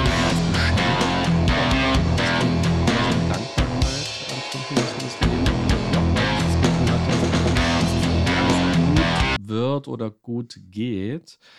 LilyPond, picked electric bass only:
\new Staff \with { instrumentName = "Picked electric bass" } { \clef bass \time 4/4 \tempo 4 = 128 e,,8 e,,8 e,,8 f,,4 e,,8 e,,8 c,8 | e,,8 e,,8 e,,8 e,,8 f,,8 e,,8 r8 e,,8 | r2. e,,8 e,,8 | e,,8 e,,8 gis,,8 e,,8 e,,8 e,,8 e,,8 e,,8 |
e,,8 e,,8 e,,8 f,,4 e,,8 e,,8 c,8 | }